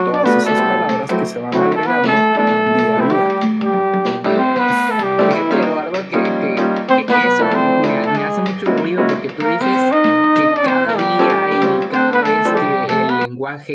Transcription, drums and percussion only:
0.14 ride
0.25 kick, hi-hat pedal, ride
0.46 snare, ride
0.57 kick, ride
0.89 kick, hi-hat pedal, ride
1.09 ride
1.20 kick
1.52 kick, hi-hat pedal, ride
1.72 kick, ride
1.83 kick, ride
2.04 snare, ride
2.15 hi-hat pedal
2.35 ride
2.47 kick, snare, ride
2.67 kick
2.78 kick, hi-hat pedal, ride
3.10 kick, ride
3.30 ride
3.41 kick, hi-hat pedal, ride
3.61 kick, ride
3.73 high tom
3.93 high tom
4.05 snare, hi-hat pedal
4.24 kick, crash
4.36 kick
4.56 kick, crash
4.68 hi-hat pedal
4.87 ride
4.99 kick, ride
5.19 snare, ride
5.30 kick, hi-hat pedal, ride
5.50 snare, ride
5.62 kick, ride
5.94 kick, hi-hat pedal, ride
6.14 kick, ride
6.25 kick, ride
6.57 kick, hi-hat pedal, ride
6.76 ride
6.88 kick, ride
7.08 snare, ride
7.19 hi-hat pedal
7.39 ride
7.51 kick, ride
7.83 kick, hi-hat pedal, ride
8.03 ride
8.14 kick, ride
8.46 kick, hi-hat pedal, ride
8.66 ride
8.77 kick, ride
9.09 kick, hi-hat pedal, ride
9.29 kick, ride
9.40 kick, ride
9.61 kick, crash
9.72 hi-hat pedal
9.92 ride
10.04 kick, snare, ride
10.24 kick
10.35 kick, hi-hat pedal, ride
10.56 ride
10.67 kick, ride
10.88 snare
10.99 kick, hi-hat pedal, ride
11.19 snare, ride
11.30 kick, ride
11.50 snare
11.62 kick, hi-hat pedal, ride
11.82 ride
11.93 kick, ride
12.13 ride
12.25 kick, hi-hat pedal, ride
12.45 ride
12.57 kick, ride
12.88 kick, hi-hat pedal, ride
13.09 ride
13.20 kick, ride

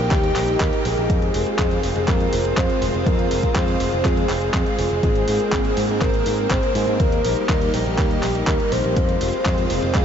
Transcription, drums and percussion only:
0.11 kick, clap, closed hi-hat
0.24 closed hi-hat
0.36 clap, open hi-hat
0.48 closed hi-hat
0.60 kick, clap, closed hi-hat
0.73 closed hi-hat
0.85 open hi-hat
0.97 closed hi-hat
1.10 kick, closed hi-hat
1.22 closed hi-hat
1.34 open hi-hat
1.47 closed hi-hat
1.59 kick, clap, closed hi-hat
1.71 closed hi-hat
1.83 open hi-hat
1.96 closed hi-hat
2.08 kick, clap, closed hi-hat
2.20 closed hi-hat
2.33 open hi-hat
2.45 closed hi-hat
2.57 kick, clap, closed hi-hat
2.70 closed hi-hat
2.82 open hi-hat
2.94 closed hi-hat
3.06 kick, closed hi-hat
3.19 closed hi-hat
3.31 open hi-hat
3.43 kick, closed hi-hat
3.56 kick, clap, closed hi-hat
3.68 closed hi-hat
3.80 open hi-hat
3.93 closed hi-hat
4.05 kick, clap, closed hi-hat
4.17 closed hi-hat
4.29 clap, open hi-hat
4.42 closed hi-hat
4.54 kick, clap, closed hi-hat
4.66 closed hi-hat
4.79 open hi-hat
4.91 closed hi-hat
5.03 kick, closed hi-hat
5.15 closed hi-hat
5.28 open hi-hat
5.40 closed hi-hat
5.52 kick, clap, closed hi-hat
5.65 closed hi-hat
5.77 open hi-hat
5.89 closed hi-hat
6.02 kick, clap, closed hi-hat
6.14 closed hi-hat
6.26 open hi-hat
6.38 closed hi-hat
6.51 kick, clap, closed hi-hat
6.63 closed hi-hat
6.75 open hi-hat
6.88 closed hi-hat
7.00 kick, closed hi-hat
7.12 closed hi-hat
7.25 open hi-hat
7.37 closed hi-hat
7.49 kick, clap, closed hi-hat
7.62 closed hi-hat
7.74 open hi-hat
7.86 closed hi-hat
7.98 kick, clap, closed hi-hat
8.11 closed hi-hat
8.23 clap, open hi-hat
8.35 closed hi-hat
8.47 kick, clap, closed hi-hat
8.60 closed hi-hat
8.72 open hi-hat
8.84 closed hi-hat
8.97 kick, closed hi-hat
9.09 closed hi-hat
9.21 open hi-hat
9.33 closed hi-hat
9.46 kick, clap, closed hi-hat
9.58 closed hi-hat
9.70 open hi-hat
9.82 closed hi-hat
9.95 kick, clap, closed hi-hat

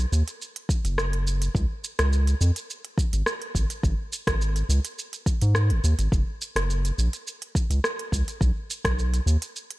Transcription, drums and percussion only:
0.13 shaker
0.28 closed hi-hat, shaker
0.42 shaker
0.56 closed hi-hat
0.69 kick, shaker
0.85 closed hi-hat, shaker
0.98 cross-stick, shaker
1.13 closed hi-hat
1.27 shaker
1.42 closed hi-hat, shaker
1.55 kick, shaker
1.84 shaker
1.99 cross-stick, closed hi-hat, shaker
2.13 shaker
2.27 closed hi-hat, shaker
2.41 shaker
2.56 closed hi-hat, shaker
2.70 shaker
2.85 closed hi-hat
2.98 kick, shaker
3.13 closed hi-hat, shaker
3.26 cross-stick, shaker
3.42 closed hi-hat
3.55 kick, shaker
3.70 closed hi-hat, shaker
3.83 kick, shaker
4.13 shaker
4.27 kick, cross-stick, closed hi-hat, shaker
4.41 shaker
4.56 closed hi-hat, shaker
4.70 shaker
4.85 closed hi-hat, shaker
4.99 shaker
5.13 closed hi-hat, shaker
5.26 kick, shaker
5.41 closed hi-hat, shaker
5.55 cross-stick, shaker
5.70 closed hi-hat
5.84 shaker
5.99 closed hi-hat, shaker
6.12 kick, shaker
6.42 shaker
6.56 cross-stick, closed hi-hat, shaker
6.70 shaker
6.85 closed hi-hat, shaker
6.99 shaker
7.13 closed hi-hat, shaker
7.27 shaker
7.42 closed hi-hat
7.55 kick, shaker
7.71 closed hi-hat, shaker
7.84 cross-stick, shaker
7.99 closed hi-hat
8.12 kick, shaker
8.28 closed hi-hat, shaker
8.41 kick, shaker
8.70 shaker
8.85 kick, cross-stick, closed hi-hat, shaker
8.99 shaker
9.14 closed hi-hat, shaker
9.28 shaker
9.42 closed hi-hat, shaker
9.56 shaker
9.71 closed hi-hat

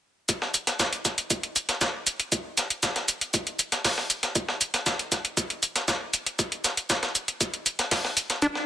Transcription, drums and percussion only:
0.29 kick, closed hi-hat, shaker
0.42 snare
0.54 closed hi-hat, shaker
0.67 snare, closed hi-hat
0.80 kick, snare, closed hi-hat, shaker
0.93 closed hi-hat
1.05 kick, snare, closed hi-hat, shaker
1.18 closed hi-hat
1.30 kick, closed hi-hat, shaker
1.43 closed hi-hat
1.56 closed hi-hat, shaker
1.69 snare, closed hi-hat
1.81 kick, snare, closed hi-hat, shaker
2.07 closed hi-hat, shaker
2.20 closed hi-hat
2.32 kick, closed hi-hat, shaker
2.57 snare, closed hi-hat, shaker
2.70 closed hi-hat
2.83 kick, snare, closed hi-hat, shaker
2.96 snare, closed hi-hat
3.08 closed hi-hat, shaker
3.21 closed hi-hat
3.34 kick, closed hi-hat, shaker
3.47 closed hi-hat
3.59 closed hi-hat, shaker
3.72 snare, closed hi-hat
3.85 kick, snare, closed hi-hat, open hi-hat
3.98 snare
4.10 closed hi-hat, shaker
4.23 snare, closed hi-hat
4.35 kick, closed hi-hat, shaker
4.48 snare
4.61 closed hi-hat, shaker
4.74 snare, closed hi-hat
4.86 kick, snare, closed hi-hat, shaker
4.99 closed hi-hat
5.12 kick, snare, closed hi-hat, shaker
5.25 closed hi-hat
5.37 kick, closed hi-hat, shaker
5.50 closed hi-hat
5.63 closed hi-hat, shaker
5.76 snare, closed hi-hat
5.88 kick, snare, closed hi-hat, shaker
6.13 closed hi-hat, shaker
6.26 closed hi-hat
6.39 kick, closed hi-hat, shaker
6.52 closed hi-hat
6.64 snare, closed hi-hat, shaker
6.77 closed hi-hat
6.90 kick, snare, closed hi-hat, shaker
7.03 snare, closed hi-hat
7.15 closed hi-hat, shaker
7.28 closed hi-hat
7.41 kick, closed hi-hat, shaker
7.54 closed hi-hat
7.66 closed hi-hat, shaker
7.79 snare, closed hi-hat
7.91 kick, snare, closed hi-hat, open hi-hat
8.05 snare
8.17 closed hi-hat, shaker
8.30 snare, closed hi-hat
8.42 kick, closed hi-hat, shaker
8.55 snare

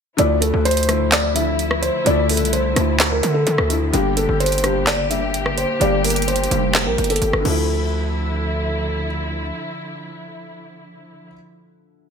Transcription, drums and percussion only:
0.18 closed hi-hat
0.42 closed hi-hat
0.65 closed hi-hat
0.71 closed hi-hat
0.77 closed hi-hat
0.83 closed hi-hat
0.89 cross-stick, closed hi-hat
1.12 snare, clap, closed hi-hat
1.36 closed hi-hat
1.59 closed hi-hat
1.71 cross-stick
1.83 closed hi-hat
2.06 closed hi-hat
2.29 closed hi-hat, open hi-hat
2.37 closed hi-hat
2.45 closed hi-hat
2.53 closed hi-hat
2.76 cross-stick, closed hi-hat
3.00 snare, clap, closed hi-hat
3.23 closed hi-hat
3.47 closed hi-hat
3.58 cross-stick
3.70 closed hi-hat
3.94 closed hi-hat
4.17 closed hi-hat
4.40 closed hi-hat
4.46 closed hi-hat
4.52 closed hi-hat
4.58 closed hi-hat
4.64 cross-stick, closed hi-hat
4.87 snare, clap, closed hi-hat
5.11 closed hi-hat
5.34 closed hi-hat
5.46 cross-stick
5.58 closed hi-hat
5.81 closed hi-hat
6.04 closed hi-hat, open hi-hat
6.10 closed hi-hat
6.16 closed hi-hat
6.22 closed hi-hat
6.28 closed hi-hat
6.36 closed hi-hat
6.44 closed hi-hat
6.51 closed hi-hat
6.75 snare, clap, closed hi-hat
6.98 closed hi-hat
7.04 closed hi-hat
7.10 closed hi-hat
7.16 closed hi-hat
7.22 closed hi-hat
7.33 cross-stick
7.45 crash

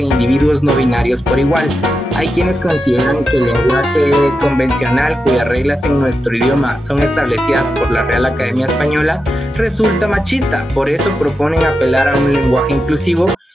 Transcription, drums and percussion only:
0.12 kick, closed hi-hat
0.40 kick, closed hi-hat
0.68 snare, closed hi-hat
0.97 kick, closed hi-hat
1.11 closed hi-hat
1.26 kick, snare
1.55 snare
1.69 snare
1.83 snare
2.11 snare
2.25 snare
2.40 kick, closed hi-hat
2.55 closed hi-hat
2.68 closed hi-hat
2.84 closed hi-hat
2.98 snare, closed hi-hat
3.27 kick, closed hi-hat
3.55 kick, closed hi-hat
3.83 closed hi-hat
3.98 snare
4.12 snare, closed hi-hat
4.40 closed hi-hat
4.69 kick, closed hi-hat
4.97 kick, closed hi-hat
5.12 closed hi-hat
5.26 snare, closed hi-hat
5.55 kick, closed hi-hat
5.84 kick, closed hi-hat
6.12 kick, closed hi-hat
6.40 snare, closed hi-hat
6.55 snare
6.69 closed hi-hat
6.97 kick, closed hi-hat
7.12 closed hi-hat
7.25 closed hi-hat
7.40 closed hi-hat
7.54 snare, closed hi-hat
7.83 kick, closed hi-hat
8.11 kick, closed hi-hat
8.40 closed hi-hat
8.55 snare
8.68 snare, closed hi-hat
8.83 snare
8.97 closed hi-hat
9.25 kick, closed hi-hat
9.41 closed hi-hat
9.54 kick, closed hi-hat
9.70 closed hi-hat
9.84 snare, closed hi-hat
10.12 kick, closed hi-hat
10.41 kick, closed hi-hat
10.70 kick, closed hi-hat
10.85 snare
10.99 snare, closed hi-hat
11.28 closed hi-hat
11.56 kick, closed hi-hat
11.84 closed hi-hat
12.00 closed hi-hat
12.14 snare, closed hi-hat
12.43 kick, closed hi-hat
12.71 kick, closed hi-hat
13.00 closed hi-hat
13.14 snare
13.28 snare, closed hi-hat

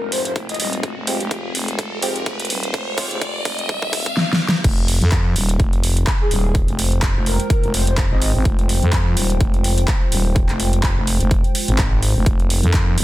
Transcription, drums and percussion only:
0.12 open hi-hat
0.25 closed hi-hat
0.36 kick, closed hi-hat
0.49 closed hi-hat
0.54 closed hi-hat
0.60 open hi-hat
0.73 closed hi-hat
0.83 kick, closed hi-hat
1.07 open hi-hat
1.21 closed hi-hat
1.31 kick, closed hi-hat
1.55 open hi-hat
1.68 closed hi-hat
1.79 kick, closed hi-hat
2.02 open hi-hat
2.16 closed hi-hat
2.26 kick, closed hi-hat
2.40 closed hi-hat
2.45 closed hi-hat
2.50 open hi-hat
2.63 closed hi-hat
2.74 kick, closed hi-hat
2.98 kick, open hi-hat
3.11 closed hi-hat
3.22 kick, closed hi-hat
3.45 kick, open hi-hat
3.59 closed hi-hat
3.69 kick, closed hi-hat
3.82 kick
3.93 kick, open hi-hat
4.06 kick, closed hi-hat
4.17 snare
4.33 snare
4.49 snare
4.64 kick, closed hi-hat, crash
4.78 closed hi-hat
4.88 open hi-hat
5.01 closed hi-hat
5.12 kick, clap, closed hi-hat
5.36 open hi-hat
5.49 closed hi-hat
5.60 kick, closed hi-hat
5.73 closed hi-hat
5.84 open hi-hat
5.97 closed hi-hat
6.07 kick, clap, closed hi-hat
6.31 open hi-hat
6.55 kick, closed hi-hat
6.68 closed hi-hat
6.79 open hi-hat
6.92 closed hi-hat
7.02 kick, clap, closed hi-hat
7.26 open hi-hat
7.40 closed hi-hat
7.50 kick, closed hi-hat
7.63 closed hi-hat
7.74 open hi-hat
7.87 closed hi-hat
7.98 kick, clap, closed hi-hat
8.22 open hi-hat
8.45 kick, closed hi-hat
8.59 closed hi-hat
8.69 open hi-hat
8.83 closed hi-hat
8.93 kick, clap, closed hi-hat
9.17 open hi-hat
9.30 closed hi-hat
9.41 kick, closed hi-hat
9.54 closed hi-hat
9.64 open hi-hat
9.78 closed hi-hat
9.88 kick, clap, closed hi-hat
10.12 open hi-hat
10.36 kick, closed hi-hat
10.49 clap, closed hi-hat
10.60 open hi-hat
10.73 closed hi-hat
10.83 kick, clap, closed hi-hat
11.07 open hi-hat
11.20 closed hi-hat
11.31 kick, closed hi-hat
11.44 closed hi-hat
11.55 open hi-hat
11.68 closed hi-hat
11.78 kick, clap, closed hi-hat
12.03 open hi-hat
12.26 kick, closed hi-hat
12.40 closed hi-hat
12.50 open hi-hat
12.63 closed hi-hat
12.74 kick, clap, closed hi-hat
12.98 open hi-hat

